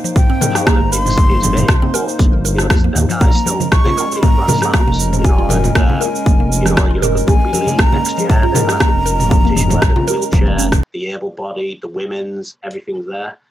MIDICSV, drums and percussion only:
0, 0, Header, 1, 2, 480
1, 0, Start_track
1, 0, Tempo, 508475
1, 1110, Time_signature, 4, 2, 24, 8
1, 10227, End_track
2, 0, Start_track
2, 0, Title_t, "Drums"
2, 47, Note_on_c, 9, 69, 56
2, 141, Note_off_c, 9, 69, 0
2, 150, Note_on_c, 9, 36, 127
2, 150, Note_on_c, 9, 45, 94
2, 156, Note_on_c, 9, 69, 43
2, 244, Note_off_c, 9, 36, 0
2, 244, Note_off_c, 9, 45, 0
2, 250, Note_off_c, 9, 69, 0
2, 386, Note_on_c, 9, 64, 100
2, 390, Note_on_c, 9, 45, 88
2, 390, Note_on_c, 9, 63, 114
2, 396, Note_on_c, 9, 69, 101
2, 481, Note_off_c, 9, 64, 0
2, 484, Note_off_c, 9, 63, 0
2, 485, Note_off_c, 9, 45, 0
2, 490, Note_off_c, 9, 69, 0
2, 520, Note_on_c, 9, 37, 65
2, 526, Note_on_c, 9, 69, 57
2, 615, Note_off_c, 9, 37, 0
2, 620, Note_off_c, 9, 69, 0
2, 630, Note_on_c, 9, 36, 127
2, 631, Note_on_c, 9, 37, 115
2, 636, Note_on_c, 9, 69, 43
2, 724, Note_off_c, 9, 36, 0
2, 725, Note_off_c, 9, 37, 0
2, 731, Note_off_c, 9, 69, 0
2, 874, Note_on_c, 9, 69, 99
2, 969, Note_off_c, 9, 69, 0
2, 999, Note_on_c, 9, 45, 74
2, 1005, Note_on_c, 9, 69, 53
2, 1094, Note_off_c, 9, 45, 0
2, 1099, Note_off_c, 9, 69, 0
2, 1106, Note_on_c, 9, 63, 74
2, 1110, Note_on_c, 9, 36, 127
2, 1115, Note_on_c, 9, 69, 42
2, 1200, Note_off_c, 9, 63, 0
2, 1205, Note_off_c, 9, 36, 0
2, 1209, Note_off_c, 9, 69, 0
2, 1348, Note_on_c, 9, 45, 75
2, 1354, Note_on_c, 9, 69, 93
2, 1357, Note_on_c, 9, 63, 98
2, 1442, Note_off_c, 9, 45, 0
2, 1448, Note_off_c, 9, 69, 0
2, 1451, Note_off_c, 9, 63, 0
2, 1475, Note_on_c, 9, 64, 80
2, 1480, Note_on_c, 9, 45, 88
2, 1485, Note_on_c, 9, 63, 63
2, 1486, Note_on_c, 9, 69, 53
2, 1569, Note_off_c, 9, 64, 0
2, 1575, Note_off_c, 9, 45, 0
2, 1579, Note_off_c, 9, 63, 0
2, 1581, Note_off_c, 9, 69, 0
2, 1590, Note_on_c, 9, 36, 123
2, 1591, Note_on_c, 9, 37, 110
2, 1597, Note_on_c, 9, 69, 43
2, 1684, Note_off_c, 9, 36, 0
2, 1686, Note_off_c, 9, 37, 0
2, 1692, Note_off_c, 9, 69, 0
2, 1720, Note_on_c, 9, 64, 91
2, 1814, Note_off_c, 9, 64, 0
2, 1836, Note_on_c, 9, 69, 97
2, 1930, Note_off_c, 9, 69, 0
2, 1966, Note_on_c, 9, 69, 56
2, 2061, Note_off_c, 9, 69, 0
2, 2070, Note_on_c, 9, 36, 124
2, 2073, Note_on_c, 9, 63, 98
2, 2076, Note_on_c, 9, 69, 42
2, 2165, Note_off_c, 9, 36, 0
2, 2167, Note_off_c, 9, 63, 0
2, 2170, Note_off_c, 9, 69, 0
2, 2316, Note_on_c, 9, 69, 102
2, 2411, Note_off_c, 9, 69, 0
2, 2440, Note_on_c, 9, 37, 64
2, 2446, Note_on_c, 9, 69, 56
2, 2534, Note_off_c, 9, 37, 0
2, 2540, Note_off_c, 9, 69, 0
2, 2550, Note_on_c, 9, 36, 123
2, 2550, Note_on_c, 9, 37, 108
2, 2555, Note_on_c, 9, 63, 59
2, 2556, Note_on_c, 9, 69, 44
2, 2644, Note_off_c, 9, 37, 0
2, 2645, Note_off_c, 9, 36, 0
2, 2649, Note_off_c, 9, 63, 0
2, 2650, Note_off_c, 9, 69, 0
2, 2789, Note_on_c, 9, 45, 77
2, 2795, Note_on_c, 9, 69, 91
2, 2883, Note_off_c, 9, 45, 0
2, 2889, Note_off_c, 9, 69, 0
2, 2926, Note_on_c, 9, 69, 51
2, 3021, Note_off_c, 9, 69, 0
2, 3021, Note_on_c, 9, 63, 68
2, 3031, Note_on_c, 9, 36, 121
2, 3035, Note_on_c, 9, 69, 40
2, 3116, Note_off_c, 9, 63, 0
2, 3125, Note_off_c, 9, 36, 0
2, 3130, Note_off_c, 9, 69, 0
2, 3264, Note_on_c, 9, 63, 88
2, 3275, Note_on_c, 9, 69, 97
2, 3359, Note_off_c, 9, 63, 0
2, 3370, Note_off_c, 9, 69, 0
2, 3399, Note_on_c, 9, 64, 66
2, 3405, Note_on_c, 9, 69, 54
2, 3493, Note_off_c, 9, 64, 0
2, 3500, Note_off_c, 9, 69, 0
2, 3510, Note_on_c, 9, 37, 107
2, 3511, Note_on_c, 9, 36, 122
2, 3516, Note_on_c, 9, 69, 40
2, 3604, Note_off_c, 9, 37, 0
2, 3605, Note_off_c, 9, 36, 0
2, 3610, Note_off_c, 9, 69, 0
2, 3638, Note_on_c, 9, 64, 104
2, 3733, Note_off_c, 9, 64, 0
2, 3756, Note_on_c, 9, 69, 90
2, 3850, Note_off_c, 9, 69, 0
2, 3887, Note_on_c, 9, 69, 54
2, 3981, Note_off_c, 9, 69, 0
2, 3989, Note_on_c, 9, 45, 89
2, 3991, Note_on_c, 9, 36, 116
2, 3995, Note_on_c, 9, 69, 40
2, 4084, Note_off_c, 9, 45, 0
2, 4085, Note_off_c, 9, 36, 0
2, 4089, Note_off_c, 9, 69, 0
2, 4229, Note_on_c, 9, 45, 93
2, 4232, Note_on_c, 9, 64, 90
2, 4233, Note_on_c, 9, 63, 96
2, 4235, Note_on_c, 9, 69, 96
2, 4324, Note_off_c, 9, 45, 0
2, 4327, Note_off_c, 9, 64, 0
2, 4328, Note_off_c, 9, 63, 0
2, 4330, Note_off_c, 9, 69, 0
2, 4361, Note_on_c, 9, 37, 62
2, 4367, Note_on_c, 9, 69, 56
2, 4455, Note_off_c, 9, 37, 0
2, 4461, Note_off_c, 9, 69, 0
2, 4470, Note_on_c, 9, 37, 107
2, 4471, Note_on_c, 9, 36, 122
2, 4476, Note_on_c, 9, 69, 42
2, 4565, Note_off_c, 9, 36, 0
2, 4565, Note_off_c, 9, 37, 0
2, 4571, Note_off_c, 9, 69, 0
2, 4717, Note_on_c, 9, 69, 88
2, 4811, Note_off_c, 9, 69, 0
2, 4840, Note_on_c, 9, 45, 72
2, 4846, Note_on_c, 9, 69, 49
2, 4935, Note_off_c, 9, 45, 0
2, 4940, Note_off_c, 9, 69, 0
2, 4951, Note_on_c, 9, 36, 112
2, 4953, Note_on_c, 9, 63, 65
2, 4958, Note_on_c, 9, 69, 41
2, 5046, Note_off_c, 9, 36, 0
2, 5047, Note_off_c, 9, 63, 0
2, 5052, Note_off_c, 9, 69, 0
2, 5182, Note_on_c, 9, 63, 88
2, 5191, Note_on_c, 9, 45, 83
2, 5197, Note_on_c, 9, 69, 90
2, 5277, Note_off_c, 9, 63, 0
2, 5286, Note_off_c, 9, 45, 0
2, 5291, Note_off_c, 9, 69, 0
2, 5309, Note_on_c, 9, 63, 56
2, 5322, Note_on_c, 9, 45, 87
2, 5323, Note_on_c, 9, 64, 70
2, 5328, Note_on_c, 9, 69, 49
2, 5403, Note_off_c, 9, 63, 0
2, 5417, Note_off_c, 9, 45, 0
2, 5417, Note_off_c, 9, 64, 0
2, 5423, Note_off_c, 9, 69, 0
2, 5431, Note_on_c, 9, 37, 105
2, 5432, Note_on_c, 9, 36, 120
2, 5437, Note_on_c, 9, 69, 39
2, 5526, Note_off_c, 9, 36, 0
2, 5526, Note_off_c, 9, 37, 0
2, 5532, Note_off_c, 9, 69, 0
2, 5565, Note_on_c, 9, 64, 103
2, 5659, Note_off_c, 9, 64, 0
2, 5679, Note_on_c, 9, 69, 88
2, 5773, Note_off_c, 9, 69, 0
2, 5810, Note_on_c, 9, 69, 51
2, 5904, Note_off_c, 9, 69, 0
2, 5912, Note_on_c, 9, 36, 111
2, 5914, Note_on_c, 9, 63, 84
2, 5919, Note_on_c, 9, 69, 39
2, 6006, Note_off_c, 9, 36, 0
2, 6008, Note_off_c, 9, 63, 0
2, 6013, Note_off_c, 9, 69, 0
2, 6157, Note_on_c, 9, 69, 86
2, 6252, Note_off_c, 9, 69, 0
2, 6284, Note_on_c, 9, 37, 59
2, 6289, Note_on_c, 9, 69, 53
2, 6378, Note_off_c, 9, 37, 0
2, 6383, Note_on_c, 9, 63, 62
2, 6384, Note_off_c, 9, 69, 0
2, 6391, Note_on_c, 9, 36, 117
2, 6393, Note_on_c, 9, 37, 109
2, 6399, Note_on_c, 9, 69, 41
2, 6477, Note_off_c, 9, 63, 0
2, 6486, Note_off_c, 9, 36, 0
2, 6487, Note_off_c, 9, 37, 0
2, 6493, Note_off_c, 9, 69, 0
2, 6631, Note_on_c, 9, 45, 82
2, 6637, Note_on_c, 9, 69, 86
2, 6726, Note_off_c, 9, 45, 0
2, 6731, Note_off_c, 9, 69, 0
2, 6770, Note_on_c, 9, 69, 48
2, 6864, Note_off_c, 9, 69, 0
2, 6864, Note_on_c, 9, 63, 61
2, 6871, Note_on_c, 9, 36, 109
2, 6879, Note_on_c, 9, 69, 39
2, 6958, Note_off_c, 9, 63, 0
2, 6965, Note_off_c, 9, 36, 0
2, 6974, Note_off_c, 9, 69, 0
2, 7112, Note_on_c, 9, 63, 84
2, 7118, Note_on_c, 9, 69, 87
2, 7206, Note_off_c, 9, 63, 0
2, 7213, Note_off_c, 9, 69, 0
2, 7238, Note_on_c, 9, 64, 76
2, 7248, Note_on_c, 9, 69, 53
2, 7333, Note_off_c, 9, 64, 0
2, 7343, Note_off_c, 9, 69, 0
2, 7351, Note_on_c, 9, 36, 114
2, 7355, Note_on_c, 9, 37, 107
2, 7360, Note_on_c, 9, 69, 40
2, 7445, Note_off_c, 9, 36, 0
2, 7449, Note_off_c, 9, 37, 0
2, 7455, Note_off_c, 9, 69, 0
2, 7482, Note_on_c, 9, 64, 100
2, 7577, Note_off_c, 9, 64, 0
2, 7600, Note_on_c, 9, 69, 88
2, 7694, Note_off_c, 9, 69, 0
2, 7728, Note_on_c, 9, 69, 53
2, 7823, Note_off_c, 9, 69, 0
2, 7831, Note_on_c, 9, 36, 109
2, 7832, Note_on_c, 9, 45, 99
2, 7838, Note_on_c, 9, 69, 36
2, 7925, Note_off_c, 9, 36, 0
2, 7927, Note_off_c, 9, 45, 0
2, 7932, Note_off_c, 9, 69, 0
2, 8067, Note_on_c, 9, 63, 104
2, 8071, Note_on_c, 9, 45, 102
2, 8074, Note_on_c, 9, 64, 99
2, 8077, Note_on_c, 9, 69, 87
2, 8161, Note_off_c, 9, 63, 0
2, 8165, Note_off_c, 9, 45, 0
2, 8168, Note_off_c, 9, 64, 0
2, 8171, Note_off_c, 9, 69, 0
2, 8201, Note_on_c, 9, 37, 64
2, 8207, Note_on_c, 9, 69, 53
2, 8295, Note_off_c, 9, 37, 0
2, 8301, Note_off_c, 9, 69, 0
2, 8311, Note_on_c, 9, 36, 110
2, 8312, Note_on_c, 9, 37, 108
2, 8317, Note_on_c, 9, 69, 40
2, 8406, Note_off_c, 9, 36, 0
2, 8406, Note_off_c, 9, 37, 0
2, 8412, Note_off_c, 9, 69, 0
2, 8556, Note_on_c, 9, 69, 90
2, 8651, Note_off_c, 9, 69, 0
2, 8683, Note_on_c, 9, 45, 83
2, 8689, Note_on_c, 9, 69, 50
2, 8777, Note_off_c, 9, 45, 0
2, 8781, Note_on_c, 9, 63, 71
2, 8783, Note_off_c, 9, 69, 0
2, 8791, Note_on_c, 9, 36, 117
2, 8796, Note_on_c, 9, 69, 40
2, 8876, Note_off_c, 9, 63, 0
2, 8885, Note_off_c, 9, 36, 0
2, 8891, Note_off_c, 9, 69, 0
2, 9024, Note_on_c, 9, 63, 86
2, 9031, Note_on_c, 9, 45, 83
2, 9036, Note_on_c, 9, 69, 91
2, 9118, Note_off_c, 9, 63, 0
2, 9125, Note_off_c, 9, 45, 0
2, 9131, Note_off_c, 9, 69, 0
2, 9153, Note_on_c, 9, 64, 79
2, 9159, Note_on_c, 9, 63, 58
2, 9160, Note_on_c, 9, 45, 100
2, 9166, Note_on_c, 9, 69, 51
2, 9248, Note_off_c, 9, 64, 0
2, 9253, Note_off_c, 9, 63, 0
2, 9254, Note_off_c, 9, 45, 0
2, 9260, Note_off_c, 9, 69, 0
2, 9270, Note_on_c, 9, 36, 119
2, 9270, Note_on_c, 9, 37, 111
2, 9276, Note_on_c, 9, 69, 39
2, 9365, Note_off_c, 9, 36, 0
2, 9365, Note_off_c, 9, 37, 0
2, 9371, Note_off_c, 9, 69, 0
2, 9403, Note_on_c, 9, 64, 104
2, 9497, Note_off_c, 9, 64, 0
2, 9514, Note_on_c, 9, 69, 92
2, 9609, Note_off_c, 9, 69, 0
2, 9647, Note_on_c, 9, 69, 53
2, 9741, Note_off_c, 9, 69, 0
2, 9744, Note_on_c, 9, 63, 86
2, 9750, Note_on_c, 9, 36, 108
2, 9750, Note_on_c, 9, 48, 62
2, 9756, Note_on_c, 9, 69, 39
2, 9839, Note_off_c, 9, 63, 0
2, 9845, Note_off_c, 9, 36, 0
2, 9845, Note_off_c, 9, 48, 0
2, 9851, Note_off_c, 9, 69, 0
2, 9882, Note_on_c, 9, 48, 58
2, 9976, Note_off_c, 9, 48, 0
2, 9997, Note_on_c, 9, 69, 88
2, 10091, Note_off_c, 9, 69, 0
2, 10121, Note_on_c, 9, 36, 84
2, 10121, Note_on_c, 9, 37, 69
2, 10121, Note_on_c, 9, 47, 73
2, 10127, Note_on_c, 9, 69, 54
2, 10215, Note_off_c, 9, 36, 0
2, 10216, Note_off_c, 9, 37, 0
2, 10216, Note_off_c, 9, 47, 0
2, 10222, Note_off_c, 9, 69, 0
2, 10227, End_track
0, 0, End_of_file